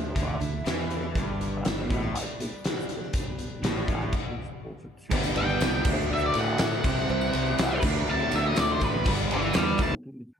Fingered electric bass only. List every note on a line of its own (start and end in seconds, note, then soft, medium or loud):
0.00 0.14 D2 medium
0.16 0.39 D2 medium
0.41 0.64 D2 medium
0.66 1.12 E2 medium
1.15 1.61 G1 medium
1.66 1.89 G1 medium
1.90 2.13 A1 medium
3.62 3.86 A1 medium
3.88 4.11 A1 medium
5.12 5.32 G1 loud
5.36 5.56 G1 medium
5.61 5.81 C2 loud
5.85 6.06 D2 loud
6.10 6.30 D2 medium
6.35 6.55 A2 medium
6.60 6.80 A2 medium
6.84 7.04 C2 medium
7.10 7.29 C2 loud
7.34 7.54 C2 medium
7.59 7.79 C2 loud
7.83 8.03 D2 loud
8.08 8.28 D2 medium
8.33 8.53 D2 medium
8.57 8.77 D2 medium
8.82 9.08 A1 loud
9.06 9.26 G1 medium
9.31 9.50 G1 loud
9.56 9.76 E2 loud
9.80 9.95 D2 loud